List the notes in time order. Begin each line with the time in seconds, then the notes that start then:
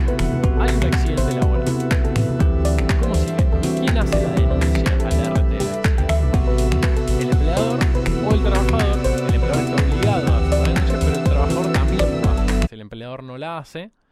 Already playing: C3 B3 E4 F#4 A4 B4 E5 F#5
0.08 B4, closed hi-hat, low conga
0.19 E1, finger snap, open hi-hat, high conga
0.33 low conga
0.43 A1 C3 B3 F#4 B4, kick, closed hi-hat
0.57 A4
0.68 clap, open hi-hat
0.82 E2, finger snap, closed hi-hat, high conga
0.93 F#5, kick, clap, closed hi-hat
1.06 closed hi-hat
1.17 A1 C5, open hi-hat
1.31 closed hi-hat
1.42 F#4, kick, closed hi-hat
1.55 B4, high conga
1.66 C3 B3 E4, open hi-hat, low conga
1.80 closed hi-hat
1.91 B4, kick, clap, closed hi-hat
2.05 A4, closed hi-hat, low conga
2.16 A2, finger snap, open hi-hat, high conga
2.29 low conga
2.39 D2 E3 G3 C4 D4 G4 G5, kick, closed hi-hat
2.57 E5
2.65 D5, open hi-hat
2.71 G4
2.78 A1, finger snap, closed hi-hat, high conga
2.89 G4, kick, clap, closed hi-hat
3.03 C5, closed hi-hat
3.14 D2, open hi-hat
3.28 closed hi-hat
3.39 C5, kick, closed hi-hat
3.52 D2 A4, high conga
3.62 E3 C4 F#4, open hi-hat, low conga
3.77 closed hi-hat
3.88 G5, kick, clap, closed hi-hat
4.01 closed hi-hat, low conga
4.12 A1 D5, finger snap, open hi-hat, high conga
4.26 low conga
4.36 D2 E3 C4 G4 B4, kick, closed hi-hat
4.51 C5
4.62 clap, open hi-hat
4.75 A1, finger snap, closed hi-hat, high conga
4.86 C5, kick, clap, closed hi-hat
5.00 A4, closed hi-hat
5.11 D2, open hi-hat
5.24 closed hi-hat
5.35 G5, kick, closed hi-hat
5.49 high conga
5.60 G4, open hi-hat, low conga
5.74 closed hi-hat
5.84 A4, kick, clap, closed hi-hat
5.98 D2 G5, closed hi-hat, low conga
6.09 D2 E5, finger snap, open hi-hat, high conga
6.23 C2, low conga
6.33 A1 C3 B3 F#4 E6, kick, closed hi-hat, ride
6.47 B4 F#5
6.58 B4, open hi-hat
6.72 E2, finger snap, closed hi-hat, high conga
6.83 B4, kick, clap, closed hi-hat, ride
6.96 A4, closed hi-hat
7.07 A1, open hi-hat
7.21 closed hi-hat
7.32 F#5, kick, closed hi-hat, ride
7.46 A1, high conga
7.56 C3 B3 E4 C5, open hi-hat, low conga
7.70 closed hi-hat
7.81 F#4, kick, clap, closed hi-hat, ride
7.95 B4, closed hi-hat, low conga
8.06 E1, finger snap, open hi-hat, high conga
8.19 low conga
8.30 A1 C3 B3 F#4 B4 D5, kick, closed hi-hat, ride
8.44 A4
8.55 clap, open hi-hat
8.69 E2, finger snap, high conga
8.80 F#5, kick, clap, closed hi-hat, ride
8.93 closed hi-hat
9.04 A1 C5, open hi-hat
9.18 closed hi-hat
9.29 F#4, kick, closed hi-hat, ride
9.42 B4, high conga
9.52 C3 B3 E4, open hi-hat, low conga
9.67 closed hi-hat
9.78 B4, kick, clap, closed hi-hat, ride
9.92 A4, closed hi-hat, low conga
10.03 A2, finger snap, open hi-hat, high conga
10.16 low conga
10.26 D2 E3 C4 D4 G4 A4 E5 G5, kick, closed hi-hat, ride
10.52 D5, open hi-hat
10.65 A1, finger snap, high conga
10.76 G4, kick, clap, closed hi-hat, ride
10.90 C5, closed hi-hat
11.01 D2, open hi-hat
11.15 E5, closed hi-hat
11.26 C5, kick, closed hi-hat, ride
11.39 D2 A4, high conga
11.49 E3 C4 F#4, open hi-hat, low conga
11.64 closed hi-hat
11.75 G5, kick, clap, closed hi-hat, ride
11.88 closed hi-hat, low conga
11.99 A1 D5, finger snap, open hi-hat, high conga
12.12 low conga
12.23 G1 F#3 B3 F#4 A4 B4 F#5, kick, closed hi-hat, ride
12.32 A4
12.37 A4, closed hi-hat
12.48 clap, open hi-hat
12.62 D2, finger snap, closed hi-hat, high conga